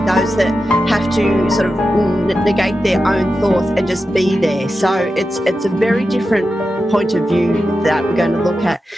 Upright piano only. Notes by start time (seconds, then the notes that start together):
Already playing: G2 D4 A4 A#4 C6
0.15 A#3 D4 A#4 A#5
0.70 F2 C6
1.24 G#3 D4 A#4
1.51 A#5
1.78 G#3 D4 A#4 G#5
2.35 G2 G#5
2.94 G3 D#4 A#4 G5
3.50 G3 D#4 A#4
4.08 G2
4.26 G3
4.44 D4
4.63 A#4
4.81 G4
4.99 D5
5.17 G4
5.36 A#4
5.54 D4
5.72 G2
5.90 G3
6.08 D4
6.25 A#4
6.43 G4
6.60 D5
6.78 G4
6.95 A#4
7.13 D4
7.30 F2
7.49 G#3
7.67 D4
7.85 A#4
8.03 G#4
8.20 D5
8.39 G#4
8.57 A#4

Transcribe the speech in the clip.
Those that have to sort of negate their own thoughts and just be there. So it's it's a very different point of view that we're going to look at.